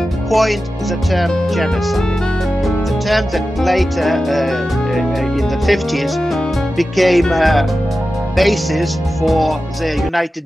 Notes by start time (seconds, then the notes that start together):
Already playing: A3 D#4 F4 C5 D#5 F#5
0.11 A#1 A#2 G#3 A#3 C#4 F4 G#4 C#5, kick, closed hi-hat
0.34 cross-stick, closed hi-hat
0.57 closed hi-hat
0.79 G#3 C#4 F4, closed hi-hat
1.02 F2, kick, cross-stick, closed hi-hat
1.26 C5, closed hi-hat
1.49 G#3 C#4 F4 G#4, closed hi-hat
1.54 A#4
1.71 kick, closed hi-hat
1.76 G#4
1.94 F#1 F#3 A3 E4 F#4 G#4 E5, kick, cross-stick, closed hi-hat
2.00 A4
2.17 F#4, closed hi-hat
2.40 C#5, closed hi-hat
2.45 C#4
2.63 A3 D#4 G#4, kick, cross-stick, closed hi-hat
2.86 B1 B2 G#3 D#4 C#5, kick, closed hi-hat
3.09 B1 C#5, closed hi-hat
3.26 F5
3.33 C#2 A3 D#4 G#4, cross-stick, closed hi-hat
3.55 D#2 C4, kick, closed hi-hat
3.78 E2 E3 B3 C#4 G#4 C#5, kick, closed hi-hat
3.84 C#4
4.01 B3 C#4 D#4 G#4, cross-stick, closed hi-hat
4.25 closed hi-hat
4.29 E4
4.47 F#4, closed hi-hat
4.70 B1 B2 B3 C#4 G#4, kick, cross-stick, closed hi-hat
4.76 G#4
4.93 B3 C#4 E4 G#4, closed hi-hat
5.15 closed hi-hat
5.21 C#4
5.38 G#3 D#5, kick, closed hi-hat
5.62 D#2 D#3 A#3 C#4 D#4 G4 C#5, kick, cross-stick, closed hi-hat
5.66 G3
5.81 A#3, closed hi-hat
5.96 C#4
6.07 closed hi-hat
6.12 F4
6.31 A#3 C#4 D#4 G4, cross-stick, closed hi-hat
6.53 A#1 A#2 A#3 C#4 G4, kick, closed hi-hat
6.76 closed hi-hat
6.99 A#3 C#4 G4, cross-stick, closed hi-hat
7.22 F#4, kick, closed hi-hat
7.45 G#1 G#2 F3 A#3 C4 F4 G#4 C5, kick, closed hi-hat
7.49 D#4
7.68 F3 A#3 C4 C5 F5, cross-stick, closed hi-hat
7.85 D#5 G#5
7.91 closed hi-hat
8.01 F5 A#5
8.14 closed hi-hat
8.37 D#2 D#3 F3 A#3 C4, kick, cross-stick, closed hi-hat
8.60 closed hi-hat
8.82 closed hi-hat
9.05 G#5, kick, closed hi-hat
9.27 A#1 A#2 F3 G#3 C#4 C#5, kick, cross-stick, closed hi-hat
9.51 closed hi-hat
9.74 closed hi-hat
9.97 A#3 C#4 G4, kick, cross-stick, closed hi-hat